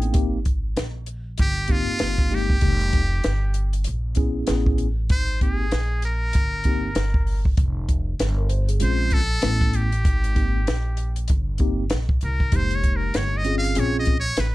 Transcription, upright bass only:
Already playing: A1
0.15 G#1
0.77 A#1
1.39 G1
1.88 muted upright bass stroke
2.01 G1
2.62 F1
3.26 G1
3.87 A#1
4.49 A1
5.10 G#1
5.72 A#1
6.35 G1
6.96 G1
7.58 F1
8.20 G1
8.81 A#1
9.44 A1
10.05 G#1
10.67 A#1
11.30 G1
11.92 A#1
12.23 C2
12.53 F1
13.15 G1
13.76 A#1
14.38 A1

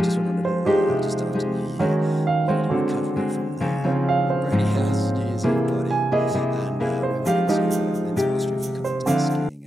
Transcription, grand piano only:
0.45 C5
0.65 F3 G#3 D#4 G4
1.79 D#3 F#3 C#4
2.27 F5
2.48 C5
2.70 D3 F#3 C4
3.84 C#3 F3 C4
4.09 F5
4.30 C5
4.75 C#3 F3 C4
5.44 C3 E3 A#3
5.91 G#5
6.13 D#5
7.03 C5
7.27 F5
7.48 F3 G#3 D#4
8.84 C5
9.06 D3 C4 F5

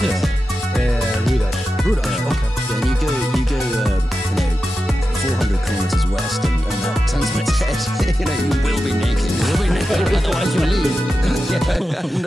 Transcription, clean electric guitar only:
0.11 F#4
0.24 C#4
0.49 F#4
0.63 F#4
0.75 C#4
1.01 E4
1.14 F#4
1.27 F#5
1.53 C#5
1.66 F#4
1.79 B4
2.04 A4
2.18 B4
2.31 F#4
2.57 B4
2.70 B4
2.83 F#4
3.08 A4
3.21 B4
3.34 B5
3.60 F#5
3.73 B4
3.85 F#4
4.11 E4
4.24 F#4
4.37 C#4
4.63 F#4
4.77 F#4
4.89 C#4
5.15 E4
5.28 F#4
5.41 F#5
5.67 C#5
5.80 F#4
5.93 A4
6.19 G#4
6.32 A4
6.44 E4
6.70 A4
6.84 A4
6.96 E4
7.22 B4
7.35 C#5
7.48 D#5
7.61 E4
7.74 A4
7.87 A3
8.00 F#4
8.26 E4
8.39 F#4
8.52 C#4
8.65 E4
8.77 F#4
8.90 F#4
9.03 C#4
9.42 F#4
9.55 F#5
9.81 C#5
9.94 F#4
10.06 B4
10.32 A4
10.45 B4
10.57 F#4
10.71 A4
10.84 B4
10.97 B4
11.10 F#4
11.49 B4
11.61 B5

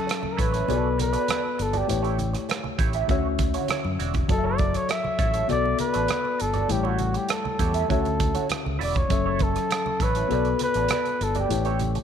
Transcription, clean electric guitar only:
0.06 muted clean electric guitar stroke
0.22 muted clean electric guitar stroke
0.37 E4 A4 C#5
0.52 E4 A4 C#5
0.68 F#4 A4 D5
0.98 muted clean electric guitar stroke
1.13 F#4 A4 D5
1.28 F#4 A4 D5
1.58 muted clean electric guitar stroke
1.73 F#4 A4 D5
1.88 muted clean electric guitar stroke
2.03 E4 G4 C#5
2.19 muted clean electric guitar stroke
2.33 muted clean electric guitar stroke
2.49 muted clean electric guitar stroke
2.64 muted clean electric guitar stroke
2.78 E4 G4 C#5
2.95 E4 G4 E5
3.10 E4 F#4 C#5
3.40 muted clean electric guitar stroke
3.54 E4 F#4 C#5
3.69 E4 F#4 C#5
3.84 muted clean electric guitar stroke
3.99 E4 F#4 D5
4.14 muted clean electric guitar stroke
4.28 muted clean electric guitar stroke
4.44 E4 A4 C#5
4.59 muted clean electric guitar stroke
4.74 muted clean electric guitar stroke
4.89 muted clean electric guitar stroke
5.04 muted clean electric guitar stroke
5.19 E4 A4 C#5
5.34 E4 A4 C#5
5.49 F#4 A4 D5
5.78 muted clean electric guitar stroke
5.94 F#4 A4 D5
6.09 F#4 A4 D5
6.39 muted clean electric guitar stroke
6.54 F#4 A4 D5
6.69 muted clean electric guitar stroke
6.83 E4 G4 C#5
6.99 muted clean electric guitar stroke
7.14 muted clean electric guitar stroke
7.29 muted clean electric guitar stroke
7.44 muted clean electric guitar stroke
7.59 E4 G4 C#5
7.74 E4 G4 E5
7.89 E4 F#4 C#5
8.20 muted clean electric guitar stroke
8.35 E4 F#4 C#5
8.49 muted clean electric guitar stroke
8.64 muted clean electric guitar stroke
8.79 E4 F#4 D5
8.95 muted clean electric guitar stroke
9.10 muted clean electric guitar stroke
9.26 E4 A4 C#5
9.40 muted clean electric guitar stroke
9.56 muted clean electric guitar stroke
9.72 muted clean electric guitar stroke
9.87 muted clean electric guitar stroke
10.02 E4 A4 C#5
10.16 E4 A4 C#5
10.31 F#4 A4 D5
10.61 muted clean electric guitar stroke
10.76 F#4 A4 D5
10.91 F#4 A4 D5
11.21 muted clean electric guitar stroke
11.36 F#4 A4 D5
11.51 muted clean electric guitar stroke
11.65 E4 G4 C#5
11.81 muted clean electric guitar stroke
11.96 muted clean electric guitar stroke

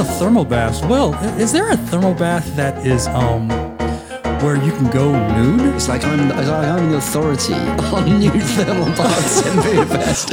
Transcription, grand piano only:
0.03 E5
0.08 F4 A#4 C#5 F5
0.53 G#4 C#5 F5 G#5
0.82 A#4 D#5 F#5 A#5
1.12 D#5 F#5 A#5 D#6
1.27 D#3 F#3 A#3
2.01 C#3 G#3 C4
2.61 F5
2.76 G#4
2.91 C5
3.06 F5
3.20 A#4 D#5 F#5
3.50 A#4 D#5 F#5
3.80 A#4 D#5 F#5
4.25 A#4 D#5 F#5
4.55 G#3 G#4 G#5
4.84 A#3 A#4 A#5
5.14 F3 F4 F5
5.29 G#3 G#4 G#5
5.58 F#3 F#4 F#5
5.88 A#3 A#4 A#5
6.18 F#4 F#5 F#6
6.33 A#3 A#4 A#5
6.63 F4 F5 F6
6.93 G#3 G#4 G#5
7.22 A#3 A#4 A#5
7.52 F3 F4 F5
7.67 G#3 G#4 G#5
7.97 F#3 F#4 F#5
8.26 A#3 A#4 A#5
8.56 F#4 F#5 F#6
8.71 A#3 A#4 A#5
9.01 F4 F5 F6
9.31 G#3 G#4 G#5
9.60 A#3 A#4 A#5
9.90 F3 F4 F5
10.06 G#3 G#4 G#5

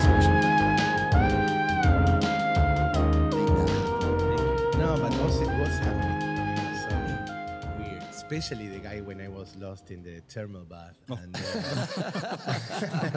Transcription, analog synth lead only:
Already playing: G#5
1.14 G5
1.86 F5
2.23 F5
2.95 D#5
3.32 A#4
5.48 G#5
6.93 G5
7.29 F5

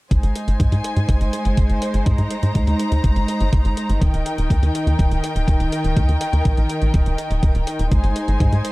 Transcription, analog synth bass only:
0.11 G#1
0.23 G#1
0.48 G#1
0.60 G#2
0.72 G#2
0.97 G#2
1.09 G#1
1.21 G#1
1.46 G#1
1.57 G#1
1.70 G#1
1.94 G#1
2.06 G#2
2.19 G#2
2.43 G#2
2.55 D#2
2.67 D#2
2.92 D#2
3.04 G#1
3.16 G#1
3.41 G#1
3.53 G#1
3.65 G#1
3.89 G#1
4.01 D#1
4.14 D#1
4.38 D#1
4.50 D#2
4.63 D#2
4.87 D#2
4.99 D#1
5.11 D#1
5.36 D#1
5.48 D#1
5.60 D#1
5.84 D#1
5.97 D#2
6.09 D#2
6.33 D#2
6.45 A#1
6.58 A#1
6.82 A#1
6.94 D#1
7.06 D#1
7.31 D#1
7.43 D#1
7.55 D#1
7.79 D#1
7.92 G#1
8.04 G#1
8.28 G#1
8.40 G#2
8.52 G#2

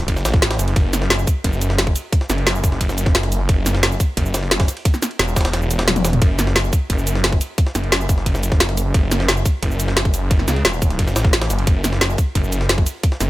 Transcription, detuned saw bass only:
0.08 F#1
0.25 A1
0.59 F#1
0.76 F#1
1.44 F#1
2.30 F#1
3.49 F#1
4.17 F#1
5.19 E1
6.22 F#1
6.90 F#1
7.75 F#1
8.94 F#1
9.63 F#1
10.14 F#1
10.48 C#2
10.65 E1
10.99 F#1
11.16 A1
11.50 F#1
11.67 F#1
12.35 F#1
13.21 F#1

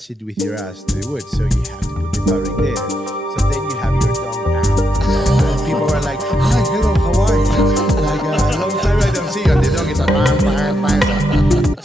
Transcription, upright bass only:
0.88 G1
1.33 F1
1.51 A#1
1.82 D2
2.13 G1
2.58 G1
3.38 G1
3.83 F1
4.01 A#1
4.63 G1
5.26 C2
5.88 G1
6.33 F1
6.50 A#1
6.82 D2
7.13 G1
7.58 G1
8.38 G1
8.83 F1
9.01 A#1
9.45 C2
9.63 G1
10.26 D2
10.88 G1
11.33 F1
11.51 A#1

